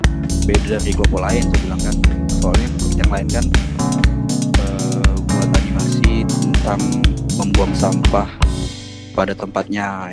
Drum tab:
CC |----------------|----------------|----------------|----------------|
HH |x-oxxxoxxxoxx-ox|x-oxxxoxxxoxx-ox|x-oxxxoxxxoxx-ox|x-oxxxoxxxoxx-ox|
SD |----o-------o---|----o-------o---|----o-------o---|----o-------o---|
BD |o---o---o---o---|o---o---o---o---|o---o---o---o---|o---o---o---o---|

CC |---x------------|
HH |----------------|
SD |o---------------|
BD |o--o------------|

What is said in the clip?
beda dari kelompok lain saya bilang kan. Soalnya yang lain kan eh, buat animasi tentang membuang sampah pada tempatnya.